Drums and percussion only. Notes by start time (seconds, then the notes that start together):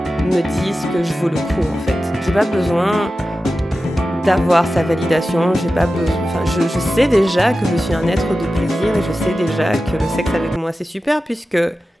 0.05 closed hi-hat
0.18 kick, high conga
0.31 snare, closed hi-hat
0.58 closed hi-hat, high conga, low conga
0.84 closed hi-hat
1.10 closed hi-hat
1.36 snare, closed hi-hat, low conga
1.50 kick, snare, high conga
1.61 kick, snare, open hi-hat, low conga
1.88 kick, closed hi-hat
2.13 closed hi-hat, low conga
2.27 kick, high conga
2.41 snare, closed hi-hat
2.66 closed hi-hat, high conga, low conga
2.93 closed hi-hat
3.18 closed hi-hat
3.45 snare, closed hi-hat, low conga
3.59 kick
3.71 kick, open hi-hat, low conga
3.84 high conga
3.97 kick, closed hi-hat
4.23 closed hi-hat
4.37 kick, high conga
4.50 snare, closed hi-hat
4.76 closed hi-hat, high conga, low conga
5.01 closed hi-hat
5.28 closed hi-hat
5.54 snare, closed hi-hat, low conga
5.68 kick, high conga
5.80 kick, open hi-hat, low conga
5.94 high conga
6.06 kick, closed hi-hat
6.33 closed hi-hat
6.47 kick, high conga
6.60 snare, closed hi-hat
6.86 closed hi-hat, high conga, low conga
7.01 snare
7.13 closed hi-hat
7.39 closed hi-hat
7.53 snare
7.64 snare, closed hi-hat, low conga
7.77 kick, snare, high conga
7.89 kick, open hi-hat, low conga
8.03 high conga
8.16 kick, closed hi-hat
8.43 closed hi-hat
8.56 kick, high conga
8.68 snare, closed hi-hat
8.94 closed hi-hat, high conga, low conga
9.09 snare
9.22 closed hi-hat
9.47 closed hi-hat
9.74 snare, closed hi-hat, low conga
9.87 kick, high conga
10.00 kick, open hi-hat, low conga
10.14 high conga
10.26 kick, closed hi-hat
10.52 closed hi-hat, low conga